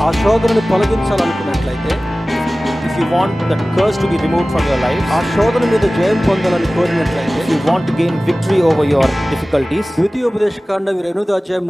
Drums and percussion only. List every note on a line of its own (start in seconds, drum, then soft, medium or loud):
0.13 kick loud
0.13 ride loud
0.48 ride medium
0.83 kick loud
0.83 ride medium
1.18 snare loud
1.18 ride loud
1.54 kick medium
1.54 ride medium
1.90 kick loud
1.90 ride medium
2.28 snare medium
2.46 snare medium
2.65 snare medium
2.82 high tom medium
3.01 high tom medium
3.20 mid tom medium
3.40 mid tom medium
3.59 mid tom medium
3.78 mid tom medium
3.98 floor tom medium
4.19 floor tom loud
4.38 floor tom medium
4.59 kick loud
4.59 crash medium
5.00 kick medium
5.00 crash soft
5.20 crash soft
5.41 kick medium
5.41 crash soft
5.62 crash soft
5.82 kick medium
5.82 crash soft
6.03 crash soft
6.23 kick medium
6.23 crash medium
6.44 crash soft
6.64 kick medium
6.64 crash medium
6.85 crash medium
7.06 kick medium
7.06 crash medium
7.27 snare loud
7.48 snare medium
7.67 high tom loud
7.88 high tom medium
8.09 mid tom medium
8.29 mid tom medium
8.49 mid tom loud
8.70 mid tom loud
8.91 floor tom medium
9.02 kick loud
9.02 snare loud
9.02 crash loud